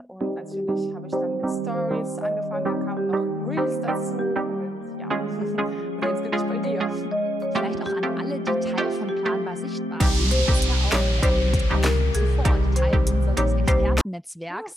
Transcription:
0.21 5.07 D#3 medium
0.21 0.64 G3 medium
0.21 5.07 G3 medium
0.21 0.64 C4 medium
0.21 2.63 C4 medium
0.21 0.65 D#4 medium
0.21 5.07 G4 medium
0.21 0.65 G4 loud
0.52 0.62 G4 medium
0.68 0.85 G3 medium
0.68 0.86 C4 medium
0.68 0.86 D#4 medium
0.68 0.86 G4 medium
1.12 1.32 G3 medium
1.12 1.33 C4 medium
1.12 1.33 D#4 medium
1.12 1.33 G4 medium
1.12 1.32 C5 medium
1.43 1.87 G3 medium
1.43 1.87 C4 medium
1.43 1.87 D#4 medium
1.43 1.87 G4 loud
1.74 1.85 C5 medium
1.91 2.08 G3 medium
1.91 2.08 C4 medium
1.91 2.08 D#4 medium
1.91 2.08 G4 medium
2.22 2.30 D#5 medium
2.53 2.61 C#5 medium
2.65 3.09 G3 loud
2.65 5.08 A#3 medium
2.65 3.09 C4 medium
2.65 3.09 D#4 medium
2.65 3.09 G4 loud
2.97 3.07 G4 medium
3.13 3.30 G3 medium
3.13 3.30 C4 medium
3.13 3.30 D#4 medium
3.13 3.31 G4 medium
3.57 3.77 G3 medium
3.57 3.77 C4 medium
3.57 3.77 D#4 medium
3.57 3.78 G4 medium
3.57 3.77 C5 medium
3.88 4.32 G3 medium
3.88 4.32 C4 medium
3.88 4.32 D#4 medium
3.88 4.32 G4 loud
4.19 4.30 G4 medium
4.36 4.53 G3 medium
4.36 4.53 C4 medium
4.36 4.53 D#4 medium
4.36 4.53 G4 medium
5.10 9.96 F3 medium
5.10 5.54 G#3 medium
5.10 7.53 G#3 medium
5.10 7.53 C#4 medium
5.10 5.54 C#4 medium
5.10 5.54 F4 medium
5.10 7.53 G#4 medium
5.10 5.54 G#4 loud
5.41 5.52 G#4 medium
5.58 5.75 G#3 medium
5.58 5.75 C#4 medium
5.58 5.75 F4 medium
5.58 5.76 G#4 medium
6.02 6.22 G#3 medium
6.02 6.22 C#4 medium
6.02 6.22 F4 medium
6.02 6.22 G#4 medium
6.02 6.22 C#5 medium
6.32 6.76 G#3 medium
6.32 6.77 C#4 medium
6.32 6.77 F4 medium
6.32 6.77 G#4 loud
6.64 6.74 C#5 medium
6.80 6.98 G#3 medium
6.80 6.98 C#4 medium
6.80 6.98 F4 medium
6.80 6.98 G#4 medium
7.11 7.20 D#5 medium
7.42 7.50 C#5 medium
7.55 7.99 A3 loud
7.55 9.98 A3 medium
7.55 7.99 C4 medium
7.55 9.98 C4 medium
7.55 7.99 F4 medium
7.55 9.98 G4 medium
7.55 7.99 G4 loud
7.86 7.97 G4 medium
8.03 8.20 A3 medium
8.03 8.20 C4 medium
8.03 8.20 F4 medium
8.03 8.20 G4 medium
8.47 8.67 A3 medium
8.47 8.67 C4 medium
8.47 8.67 F4 medium
8.47 8.67 G4 medium
8.47 8.66 C5 medium
8.78 9.21 A3 medium
8.78 9.21 C4 medium
8.78 9.22 F4 medium
8.78 9.22 G4 loud
9.09 9.19 G4 medium
9.25 9.43 A3 medium
9.25 9.43 C4 medium
9.25 9.43 F4 medium
9.25 9.43 G4 medium
10.00 10.43 C2 loud
10.00 12.43 C3 medium
10.00 14.01 D#3 medium
10.00 10.44 G3 medium
10.00 14.01 G3 medium
10.00 10.44 C4 medium
10.00 10.44 D#4 medium
10.00 14.01 G4 medium
10.00 10.44 G4 loud
10.00 kick loud
10.00 closed hi-hat medium
10.00 crash loud
10.00 downlifter medium
10.31 10.42 C5 medium
10.31 closed hi-hat medium
10.48 10.87 C2 loud
10.48 10.65 G3 medium
10.48 10.65 C4 medium
10.48 10.65 D#4 medium
10.48 10.65 G4 medium
10.48 kick loud
10.62 closed hi-hat medium
10.92 11.19 A#1 loud
10.92 11.12 G3 medium
10.92 11.12 C4 medium
10.92 11.12 D#4 medium
10.92 11.12 G4 medium
10.92 11.11 C#5 medium
10.92 snare loud
10.92 clap medium
10.92 closed hi-hat medium
11.22 11.65 C2 loud
11.22 11.66 G3 loud
11.22 11.66 C4 medium
11.22 11.66 D#4 medium
11.22 11.67 G4 loud
11.22 11.68 C5 loud
11.22 kick medium
11.22 closed hi-hat medium
11.53 kick loud
11.53 closed hi-hat medium
11.70 12.09 C#2 medium
11.70 11.88 G3 medium
11.70 11.88 C4 medium
11.70 11.88 D#4 medium
11.70 11.88 G4 medium
11.84 11.95 A#4 medium
11.84 snare loud
11.84 clap medium
11.84 closed hi-hat medium
12.14 12.42 C2 medium
12.14 12.25 G#4 medium
12.14 closed hi-hat medium
12.45 12.88 C2 loud
12.45 12.89 G3 loud
12.45 14.01 A#3 medium
12.45 12.89 C4 medium
12.45 12.89 D#4 medium
12.45 12.89 G4 loud
12.45 kick loud
12.45 closed hi-hat medium
12.76 12.87 C5 medium
12.76 closed hi-hat medium
12.93 13.32 C2 loud
12.93 13.10 G3 medium
12.93 13.10 C4 medium
12.93 13.10 D#4 medium
12.93 13.10 G4 medium
12.93 kick loud
13.07 closed hi-hat medium
13.37 13.64 A#1 medium
13.37 13.57 G3 medium
13.37 13.57 C4 medium
13.37 13.57 D#4 medium
13.37 13.57 G4 medium
13.37 13.56 C#5 medium
13.37 closed hi-hat medium
13.67 14.01 C2 loud
13.67 14.01 G3 loud
13.67 14.01 C4 medium
13.67 14.01 D#4 medium
13.67 14.01 G4 loud
13.67 14.01 C5 loud
13.67 kick medium
13.67 closed hi-hat medium
13.98 snare loud

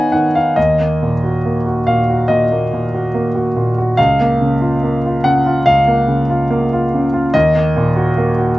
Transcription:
0.00 0.13 D#3 soft
0.00 0.59 B3 soft
0.00 0.36 D#4 soft
0.00 0.59 C#5 medium
0.00 0.56 D#5 medium
0.00 0.35 F5 medium
0.00 0.12 F#5 medium
0.00 0.59 G#5 medium
0.12 0.48 D#3 soft
0.12 0.34 F#5 medium
0.35 0.57 D#4 soft
0.35 0.57 F5 medium
0.56 2.24 D#2 soft
0.56 1.86 D#5 medium
0.80 1.14 A#3 soft
1.03 1.36 A#2 soft
1.24 1.57 F#4 soft
1.45 1.78 A#3 soft
1.66 1.99 F#4 soft
1.87 2.21 A#2 soft
1.87 2.29 F5 medium
2.10 2.42 F#4 soft
2.28 2.63 A#2 soft
2.28 3.97 D#5 medium
2.52 2.84 A#3 soft
2.73 3.06 A#2 soft
2.94 3.27 F#4 soft
3.14 3.47 A#3 soft
3.35 3.68 F#4 soft
3.56 3.90 A#2 soft
3.78 3.98 F#4 soft
3.97 5.63 C#2 medium
3.97 5.25 F5 medium
4.20 4.54 A#3 soft
4.41 4.75 C#3 soft
4.61 4.95 F4 soft
4.83 5.17 A#3 soft
5.06 5.38 F4 soft
5.24 5.58 C#3 soft
5.24 5.66 F#5 medium
5.46 5.80 F4 soft
5.66 7.30 C#2 soft
5.66 7.34 F5 medium
5.88 6.21 A#3 soft
6.08 6.42 C#3 soft
6.30 6.63 F4 soft
6.50 6.84 A#3 soft
6.73 7.06 F4 soft
6.94 7.27 C#3 soft
7.13 7.34 F4 soft
7.34 8.59 D#2 medium
7.34 8.58 D#5 medium
7.55 7.89 A#3 soft
7.76 8.09 A#2 soft
7.96 8.29 F#4 soft
8.18 8.50 A#3 soft
8.38 8.59 F#4 soft

